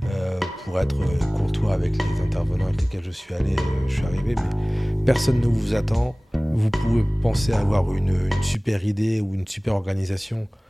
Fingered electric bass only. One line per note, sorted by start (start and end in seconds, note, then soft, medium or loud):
0.81 1.16 C#2 medium
1.21 2.75 G#1 loud
3.40 3.94 C2 medium
3.97 4.32 F#1 medium
4.37 5.91 G#1 medium
6.34 6.53 D#2 medium
6.74 7.49 G#1 medium
7.52 8.55 F#1 medium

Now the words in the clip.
euh, pour être euh, courtois avec les intervenants avec lesquels je suis allé, euh, je suis arrivé. Mais personne ne vous attend. Vous pouvez penser avoir une, une super idée ou une super organisation.